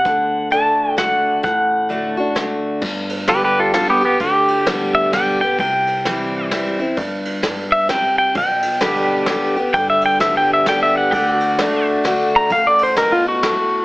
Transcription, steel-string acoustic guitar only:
0.06 D3
0.50 D3 A3 D4 F#4
0.97 D3 A3 D4 F#4
1.43 A2
1.89 D3 A3 D4 F#4
2.17 D4 F#4
2.35 D3 A3 D4 F#4
2.81 G2
3.28 D3 G3 B3 G4
3.74 D3 G3 B3 G4
4.01 B3 G4
4.21 D3
4.66 D3 G3 B3 G4
5.13 D3 G3 B3 G4
5.41 B3 G4
5.60 C3
6.06 E3 G3 C4 E4
6.51 E3 G3 C4 E4
6.79 C4 E4
6.97 G2
7.43 G2
7.91 C3
8.35 B2
8.80 D3 G3 B3 G4
9.28 D3 G3 B3 G4
9.56 B3 G4
9.75 D3
10.21 D3 G3 B3 G4
10.67 D3 G3 B3 G4
11.14 D3
11.59 D3 A3 D4 F#4
12.04 D3 A3 D4 F#4
12.52 A2
12.97 B2
13.44 A2

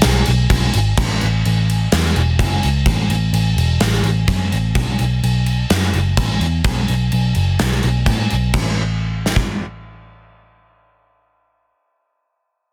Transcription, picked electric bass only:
0.05 B1
0.28 B1
0.51 B1
0.75 G#1
0.98 A1
1.23 A1
1.46 A1
1.92 E2
2.16 E1
2.40 F#1
2.64 C#2
2.86 A1
3.10 A1
3.33 A1
3.56 E1
3.80 A1
4.03 A1
4.28 F#2
4.52 A1
4.76 B1
5.00 B1
5.23 B1
5.71 F#2
5.94 F#1
6.17 A1
6.40 E2
6.65 B1
6.89 B1
7.13 B1
7.36 F#1
7.59 B1
7.84 B1
8.06 A2
8.33 B1
8.54 A1

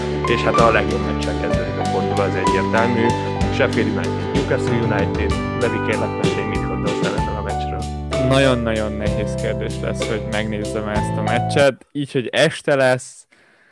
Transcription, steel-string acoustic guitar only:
Already playing: A3 D4
0.00 F#4 A4
0.11 D4 F#4 A4
0.43 D4 F#4 A4
0.57 D3 A3 D4 F#4 A4
0.88 A3 D4 F#4 A4
1.03 D4 F#4 A4
1.34 D4 F#4 A4
1.51 G3 D4 G4 B4
1.84 G3 D4 G4 B4
2.00 D4 G4 B4
2.34 D4 G4 B4
2.48 G3 D4 G4 B4
2.81 G3 D4 G4 B4
2.96 D4 G4 B4
3.25 D4 G4 B4
3.41 G3 B3 D4 G4 A4
3.71 B3 D4 G4 A4
3.88 D4 G4 A4
4.20 D4 G4 A4
4.35 G3 B3 D4 G4 A4
4.67 B3 D4 G4 A4
4.83 D4 G4 A4
5.15 G4 A4
5.19 D4
5.33 G3 B3 D4 G4 A4
5.94 B3 D4 G4 A4
6.22 G3 B3 D4 G4 A4
6.86 D4 G4 A4
7.18 D3 A3 D4 F#4 D5
7.79 A3 D4 F#4 D5
8.11 D3 A3 D4 F#4 D5
8.75 D4 F#4 D5
9.06 C3 E3 G3 C4 E4 C5
9.68 G3 C4 E4 C5
10.00 C3 E3 G3 C4 E4 C5
10.62 G3 C4 E4 C5
10.94 A2 E3 A3 C4 E4 C5
11.59 A3

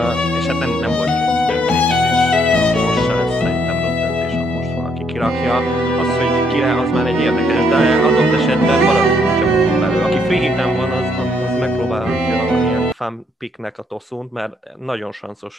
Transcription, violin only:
0.02 C#5
0.44 C#5
0.87 D#5
1.08 F#5
1.49 B4
1.69 G#5
1.91 F#5
2.33 E5
2.54 D#5
2.75 C#5
2.97 B4
3.31 D#5
3.41 E5
5.22 B4
6.93 A#4
7.77 B4
8.62 B4
9.45 C5
9.89 C5
10.31 E5
10.76 E5
11.18 D#5
12.06 E5
12.49 F#5
12.70 E5

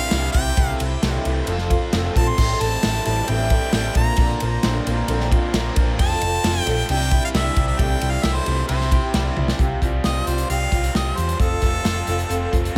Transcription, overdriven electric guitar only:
Already playing: C3 C4 E4
0.12 G3
0.35 C3
0.56 C3
1.02 E3
1.26 A3
1.49 F2
1.71 F4
1.93 A3
2.17 C4
2.38 A2
2.84 E3
3.06 G3
3.27 C4
3.51 E4
3.73 G3
3.96 A#2
4.17 A#2
4.63 D3
4.86 A#3
5.10 C4
5.33 F4
5.54 A#3
5.77 C4
5.99 F2
6.44 F3
6.67 A3
6.89 C3
7.13 E4
7.35 G3
7.57 C3
7.80 C3
8.25 E3
8.47 A3
8.70 C3
8.92 G4
9.15 G3
9.37 C4
9.60 C3
9.82 G3
10.05 F4
10.28 G3
10.50 C4
10.73 F4
10.94 G3
11.17 F3
11.40 F2
11.61 A3
11.84 F4
12.06 A3
12.29 C4
12.52 F4

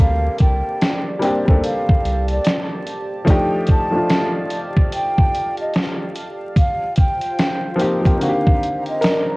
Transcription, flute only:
0.01 F5
0.41 G5
1.64 F5
2.31 D5
3.29 G5
3.70 A5
4.94 G5
5.61 D#5
6.59 F5
7.00 G5
8.23 F5
8.89 D#5

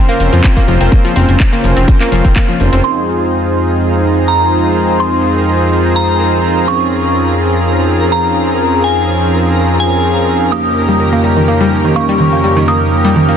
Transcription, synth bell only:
2.84 C6
4.28 A#5
5.00 C6
5.96 A#5
6.68 C#6
8.12 A#5
8.84 G#5
9.80 G#5
10.52 D#6
11.96 C#6
12.68 D#6

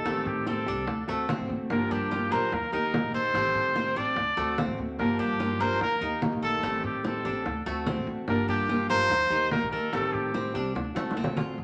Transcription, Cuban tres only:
0.06 A3
0.47 C4
0.68 D4
1.09 A3
1.30 C4
1.91 D4
2.11 F4
2.32 A#3
2.73 D#4
3.14 A4
3.35 A3
3.76 C4
3.96 D4
4.37 A3
4.58 C4
5.19 D4
5.40 F4
5.60 A#3
6.01 D#4
6.43 A4
6.63 A3
7.04 C4
7.25 D4
7.66 A3
7.87 C4
8.48 D4
8.69 F4
8.90 A#3
9.31 D#4
9.72 A4
9.93 A3
10.34 C4
10.55 D4
10.96 A3
11.17 C4
11.37 F4

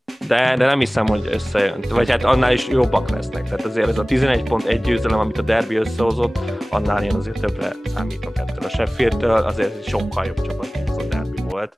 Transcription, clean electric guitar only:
1.08 G#3
1.33 B3
1.46 muted clean electric guitar stroke
1.58 muted clean electric guitar stroke
1.84 B3
1.96 G#3
2.21 B3
2.34 muted clean electric guitar stroke
2.46 D4
2.71 D4
2.84 muted clean electric guitar stroke
2.96 B3
3.09 A3
3.33 B3
3.46 muted clean electric guitar stroke
3.59 muted clean electric guitar stroke
3.84 B3
3.96 A3
4.22 B3
4.35 muted clean electric guitar stroke
4.47 D4
4.72 D4
4.85 muted clean electric guitar stroke
4.97 B3
5.10 A3
5.35 B3
5.48 muted clean electric guitar stroke
5.61 muted clean electric guitar stroke
5.86 B3
5.99 A3
6.24 C4
6.36 muted clean electric guitar stroke
6.48 D4
6.73 D4
6.85 muted clean electric guitar stroke
6.98 B3
7.10 A3
7.36 B3
7.48 muted clean electric guitar stroke
7.61 muted clean electric guitar stroke
7.86 B3
7.99 A3
8.23 B3
8.36 muted clean electric guitar stroke
8.49 D4
8.74 E4
8.87 muted clean electric guitar stroke
9.00 F#4
9.12 G#3
9.36 B3
9.49 muted clean electric guitar stroke
9.62 muted clean electric guitar stroke
9.87 B3
10.00 G#3
10.25 B3
10.38 muted clean electric guitar stroke
10.50 D4
10.75 D4
10.88 muted clean electric guitar stroke
11.00 B3
11.12 A3
11.38 B3

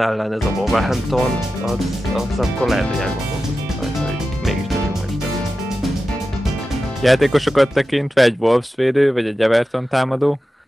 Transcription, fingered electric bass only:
0.42 G1
0.67 G2
0.92 G1
1.68 G1
2.18 A#1
2.43 A1
2.69 A2
2.93 A1
3.69 A1
4.19 C2
4.45 G1
4.71 G2
4.95 G1
5.71 G1
6.21 G1
6.45 A1
6.71 A2
6.96 A1
7.71 A1
8.21 C2

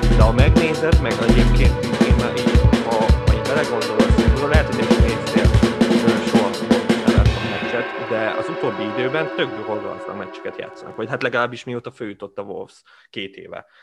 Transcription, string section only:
Already playing: E4 F#4 G4 B4
1.65 D4 A4 C#5
7.25 E4 F#4 G4 C#5

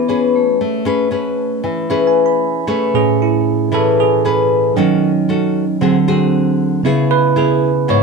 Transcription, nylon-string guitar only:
Already playing: E3
0.09 C#4 G#4 B4
0.61 A3
0.85 C#4 G#4 B4
1.11 C#4 G#4 B4
1.64 E3
1.90 C#4 G#4 B4
2.67 A3 C#4 G#4 B4
3.72 E3 C#4 G#4 B4
4.25 C#4 G#4 B4
4.76 D#3 C#4 F#4 A4
5.29 C#4 F#4 A4
5.81 D3 C4 F#4 G#4
6.08 C4 F#4 G#4
6.85 C#3 B3 E4 G#4
7.36 B3 E4 G#4
7.88 G#2 B3 E4 G#4

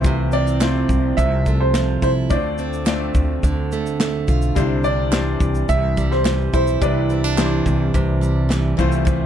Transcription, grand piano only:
Already playing: A3 C4 E4 F4 C5
0.61 A3 C4 E4 F4 C5
2.30 A3 C4 D4 F4 C5
2.86 A3 C4 D4 F4 D5
4.55 G3 C4 D4 E4 C5
5.11 G3 C4 D4 E4 C5
6.81 G3 C4 D4 E4 B4
7.37 G3 C4 D4 E4 C5
8.78 A3 C4 E4 F4 C5

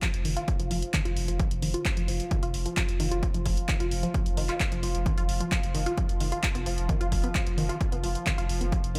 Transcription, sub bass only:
0.14 F1
0.25 F1
0.60 F1
0.71 F1
1.05 F1
1.17 F1
1.28 F1
1.51 F1
1.62 F1
1.97 F1
2.08 F1
2.43 F1
2.54 F1
2.89 F1
3.00 F1
3.12 F1
3.34 F1
3.46 F1
3.80 F1
3.92 F1
4.26 F1
4.37 F1
4.72 F1
4.83 F1
4.95 F1
5.18 F1
5.29 F1
5.63 F1
5.75 F1
6.09 F1
6.20 F1
6.55 F1
6.66 F1
6.78 F1
7.01 F1
7.12 F1
7.47 F1
7.58 F1
7.92 F1
8.04 F1
8.38 F1
8.49 F1
8.61 F1
8.84 F1
8.95 F1

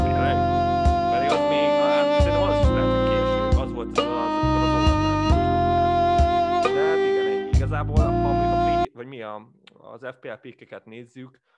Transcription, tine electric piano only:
Already playing: C4 D#4 C5
0.00 D#3 G#3 G4
2.59 G#3 C4
2.66 D#4 F4
5.26 G#3 C4
5.33 D#4 G4
7.93 G#3 C4
8.00 D#4 F4

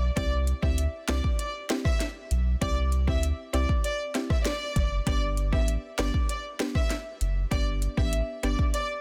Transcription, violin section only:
0.17 D5
0.63 E5
1.09 D5
1.39 D5
1.85 E5
2.62 D5
3.08 E5
3.54 D5
3.84 D5
4.30 E5
4.45 D5
5.07 D5
5.52 E5
5.98 D5
6.29 D5
6.75 E5
7.51 D5
7.98 E5
8.43 D5
8.74 D5

